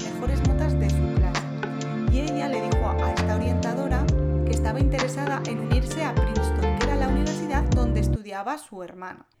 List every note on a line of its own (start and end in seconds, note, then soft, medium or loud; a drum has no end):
0.00 0.41 D#3 medium
0.00 0.40 F3 medium
0.00 4.05 A3 medium
0.00 0.41 C4 medium
0.00 4.05 C4 medium
0.00 8.16 F4 loud
0.00 0.42 A4 medium
0.00 0.46 D#5 medium
0.26 0.42 C2 medium
0.42 1.04 D2 loud
0.42 3.12 D3 medium
0.42 3.15 D3 medium
0.42 3.14 C4 medium
0.42 kick loud
0.42 closed hi-hat medium
0.47 3.15 F4 medium
0.47 2.25 D5 medium
0.89 closed hi-hat medium
1.17 1.24 D#2 soft
1.17 kick medium
1.36 clap loud
1.36 closed hi-hat medium
1.63 cross-stick medium
1.81 closed hi-hat medium
2.07 kick loud
2.27 2.71 C5 medium
2.27 2.70 F5 medium
2.27 closed hi-hat medium
2.53 2.71 A4 medium
2.53 2.71 C5 medium
2.72 3.10 D#2 medium
2.72 2.97 F4 medium
2.72 2.97 A4 medium
2.72 2.98 D5 medium
2.72 2.98 G5 medium
2.72 kick loud
2.72 closed hi-hat medium
2.98 3.42 D4 medium
2.98 3.42 F4 medium
2.98 3.42 D5 medium
2.98 3.42 A5 medium
3.17 3.39 F2 medium
3.17 4.08 F3 medium
3.17 4.09 C4 medium
3.17 4.09 A4 medium
3.17 4.10 D#5 medium
3.17 clap loud
3.17 closed hi-hat medium
3.44 3.60 F2 medium
3.63 closed hi-hat medium
3.90 4.05 C2 loud
4.06 4.68 D2 loud
4.06 6.76 D3 medium
4.06 7.69 D3 medium
4.06 7.69 G3 medium
4.06 6.79 A#3 medium
4.06 6.77 D4 medium
4.06 kick loud
4.06 closed hi-hat medium
4.10 6.78 G4 medium
4.10 6.79 C5 medium
4.53 closed hi-hat medium
4.80 4.88 D2 soft
4.80 kick medium
5.00 clap loud
5.00 closed hi-hat medium
5.27 cross-stick medium
5.45 closed hi-hat medium
5.71 kick loud
5.71 cross-stick medium
5.90 6.16 A#4 medium
5.90 6.15 D5 medium
5.90 closed hi-hat medium
6.17 6.35 A4 medium
6.17 6.35 C5 medium
6.17 kick medium
6.36 6.74 D2 medium
6.36 6.61 G4 medium
6.36 6.61 A#4 medium
6.36 closed hi-hat medium
6.62 6.81 F4 medium
6.62 6.80 A4 medium
6.80 7.03 G1 loud
6.80 7.72 G3 medium
6.80 7.72 D4 medium
6.80 7.73 F4 medium
6.80 7.06 G4 medium
6.80 7.73 B4 medium
6.80 clap loud
6.80 closed hi-hat medium
7.08 7.24 A1 medium
7.08 7.69 D4 medium
7.08 7.69 F4 medium
7.27 open hi-hat medium
7.54 7.69 B1 medium
7.69 8.16 C2 loud
7.69 8.16 C3 medium
7.69 8.16 A#3 medium
7.69 8.16 D#4 medium
7.69 8.16 D5 medium
7.69 kick loud
7.69 closed hi-hat medium
7.74 8.16 F4 medium
7.74 8.16 D5 medium